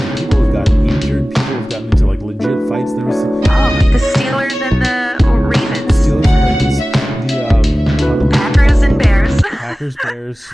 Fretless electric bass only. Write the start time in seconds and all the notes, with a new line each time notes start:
0.32 C#2
0.67 D2
1.02 C#2
1.92 D2
3.46 C#2
4.71 B1
5.20 C#2
5.90 C#2
6.25 D2
6.60 C#2
7.51 D2
8.20 C#2
8.90 C2
9.04 C#2